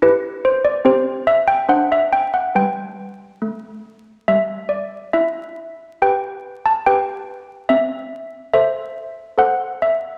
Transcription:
0.02 E4 G4 B4
0.45 C5
0.65 D5
0.85 C4 G4 C5
1.27 E5
1.48 G5
1.69 D4 C5 F#5
1.92 E5
2.13 G5
2.34 F#5
2.55 G3 B4 G5
3.42 A3
4.28 G3 E5
4.69 D5
5.13 E4 E5
6.02 G4 B4 G5
6.65 A5
6.86 G4 B4 G5
7.69 C4 E5
8.53 A4 C5 E5
9.38 A4 C5 F#5
9.82 E5

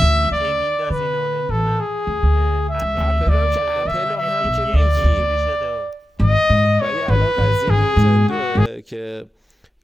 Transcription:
Already playing: A3 C#4 D4 F#4 E5
0.02 D2
0.31 D2 D5
0.90 D3 B4
1.49 A1 A4
1.80 G#4
2.07 D2
2.23 D2
2.69 E5
2.82 C#2
2.97 D2
3.26 D2 D5
3.85 D3 E5
4.17 E5
4.44 B1
4.73 D2 D5
5.03 D2
5.17 D2
6.20 G#1 D#5
6.50 G#2
6.81 C#5
7.08 G#1 B4
7.38 G#1
7.67 G#1 G#4
7.96 G#2
8.29 F#4
8.55 G#1 G#4

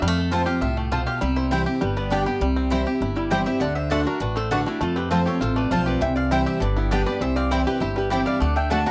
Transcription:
0.02 F2 G3 F5
0.07 A3
0.17 A4
0.31 F3 A3 C4 F4 C5 A5
0.46 C4 F4 G4 F5
0.61 C2 A2 F4 E5
0.77 A3 G4
0.91 B2 C4 F4 C5 A5
1.06 G4 F5
1.21 C2 C3 G3 E5
1.36 E4 C5
1.51 E3 G3 C4 E4 C5 G5
1.66 C4 E4 G4
1.81 G1 G2 G3 G4 B4
1.97 B3 B4 D5
2.10 D3 G3 B3 D4 G4 D5 G5
2.26 B3 G4 G5 B5
2.41 C2 C3 G3
2.56 C4
2.70 E3 G3 C4 E4 C5 G5
2.86 C4 E4 G4
3.01 G1 G2 E4
3.16 G3 E4 G4
3.31 E3 G3 C4 E4 G4 C5 G5
3.46 C4 E4 G4 C5 E5
3.60 D2 D3 D5 F#5
3.75 C5 E5
3.90 D3 A3 D4 F#4 A4 C5 D5 F#5
4.05 D4 F#4 A#4
4.20 A1 A2 D4 F#4 B4
4.36 A3 A4 C5
4.51 D3 A3 D4 F#4 B4 D5 F#5
4.66 A3 D4 E4 F#4 G4
4.81 F2 A3 F4 A4
4.96 C4 G4 B4
5.11 F3 A3 C4 F4 A4 C5 A5
5.26 C4 F4 G4 A4 C#5
5.41 A1 C3 F4 A4 C5
5.56 A3 B4 D5
5.71 B1 F3 A3 C4 F4 C5 F5 A5
5.86 G4 B4 D5
6.01 C2 C3 E3 E5 G5
6.16 D5 F5
6.31 E3 G3 C4 E4 C5 E5 G5
6.46 G4 C5 E5
6.60 G1 G2 D3 B4 D5
6.77 B3 E4 G4
6.91 D3 G3 B3 D4 G4 B4 D5 G5
7.06 B3 G4 B4 D5
7.21 C2 C3 E3 C5 E5
7.36 C4 D5 F5
7.51 E3 G3 C4 E4 G4 C5 D5 G5
7.67 C4 E4 G4 B4
7.80 G1 G2 E4 G4 C5
7.96 G3 G4 B4
8.10 E3 G3 C4 E4 G4 C5 D5 G5
8.26 G3 D5 F5
8.40 D2 D3 A3 D5 F#5
8.56 D4 E5 G5
8.70 D3 A3 D4 F#4 D5 F#5 A5
8.86 D4 F#4 F#5 A#5

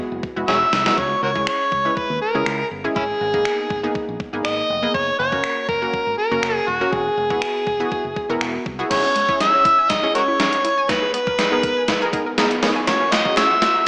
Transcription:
Already playing: G#3 B3 E4 F#4
0.12 F#1
0.23 kick
0.36 E1 G#3 B3 E4 F#4
0.48 E1 G#4 C#5 E5, snare
0.73 C2, snare
0.86 G#3 B3 E4 F#4, snare
0.98 C#2 C#5, kick
1.23 C#2 F#4 A#4 C#5
1.35 G#3 C#4 E4 G#4, kick
1.47 C#5, finger snap
1.72 C#2, kick
1.85 G#3 C#4 E4 B4
1.97 B4, kick
2.10 D#2
2.22 A#4
2.35 C#2 G#3 C#4 E4 G#4
2.46 C#2, finger snap
2.71 G1
2.84 G#3 C#4 E4 G#4
2.96 G#1 C#4 E4 G#4, kick
3.21 G#1
3.34 A#3 B3 D#4 G#4, kick
3.45 finger snap
3.70 G#1, kick
3.83 A#3 B3 D#4 G#4
3.95 kick
4.09 A#1
4.20 kick
4.33 G#1 A#3 B3 D#4 G#4
4.45 G#1 D#5, finger snap
4.70 F1
4.82 A#3 B3 D#4 G#4
4.94 F#1 C#5, kick
5.19 F#1 C#5
5.32 A#3 C#4 F#4 A#4, kick
5.44 finger snap
5.69 F#1 A#4, kick
5.82 A#3 C#4 F#4 A#4
5.94 kick
6.07 G#1
6.18 A#4
6.31 F#1 A#3 C#4 F#4 A#4
6.43 F#1, finger snap
6.55 G#4
6.68 D#1 F#4
6.81 A#3 C#4 F#4 A#4
6.93 E1 G#4, kick
7.17 E1
7.30 B3 E4 F#4 G#4, kick
7.42 finger snap
7.67 E1, kick
7.80 B3 E4 F#4 G#4
7.92 kick
8.05 F#1
8.16 kick
8.29 E1 B3 E4 F#4 A#4
8.41 E1, finger snap
8.66 C2, kick
8.79 B3 E4 F#4 G#4
8.90 C#3 C#4 E4 G#4 C#5, kick, snare, closed hi-hat, crash, riser
9.04 C#4
9.16 G#3, closed hi-hat
9.29 C#4 E4 G#4 C#5, kick
9.40 C#4 E5, snare, closed hi-hat
9.53 C#5
9.65 E4, kick, closed hi-hat
9.78 G#5
9.90 C#3 D#5, kick, snare, closed hi-hat
10.03 C#4 E4 G#4 C#5
10.15 G#3 F#4 A#4 C#5, closed hi-hat
10.28 E4
10.40 C#4, snare, closed hi-hat
10.53 closed hi-hat
10.64 E4, closed hi-hat
10.78 G#5
10.89 A#3 B4, kick, snare, closed hi-hat
11.02 G#4
11.14 B3 B4, closed hi-hat
11.27 A#4, kick
11.39 G#4, snare, closed hi-hat
11.52 B3 D#4 G#4 A#4 B4
11.63 A#4, kick, closed hi-hat
11.77 G#5
11.88 A#3, kick, snare, closed hi-hat
12.01 G#4 A#4
12.13 B3 D#4 G#4 A#4, kick, closed hi-hat
12.26 A#4
12.38 B3 D#4 G#4 A#4, snare, closed hi-hat
12.51 closed hi-hat
12.62 B3 D#4 G#4 A#4 C#5, snare, open hi-hat
12.76 G#5
12.87 F#3 A#3 C#4 F#4 A#4 C#5, kick, snare, closed hi-hat
13.01 C#4
13.12 A#3 D#5, snare, clap, closed hi-hat
13.25 A#3 C#4 F#4 G#4, kick
13.37 C#4 G#4 C#5 E5, snare, clap, closed hi-hat
13.50 F#5
13.62 F#4, kick, snare, closed hi-hat
13.75 A#5

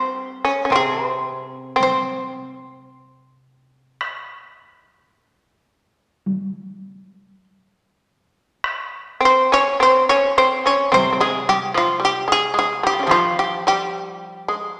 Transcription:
Already playing: G3 C4 C5
0.45 C#4
0.65 C#4
0.70 C3 C4
0.76 G#4
1.09 C5
1.76 C4
1.80 C5, taiko high
4.01 taiko rim
6.26 taiko high
8.64 taiko rim
9.20 C4
9.25 C5
9.52 C#4 C#5
9.80 C4 C5
10.09 C#4 C#5
10.38 C4 C5
10.66 C#4 C#5
10.92 C3 C4 C5, taiko high
11.13 C4
11.21 G#3 G#4
11.49 G4, taiko high
11.74 F3 F4
12.00 G3
12.05 G4
12.28 G#3
12.32 G#4
12.54 G#3
12.59 G#4
12.83 G3 G4
12.93 F4
12.99 C4 C#4
13.06 F3 G3 G#3
13.11 F3 F4, taiko rim
13.39 G4
13.67 G3 G4
14.48 G#3

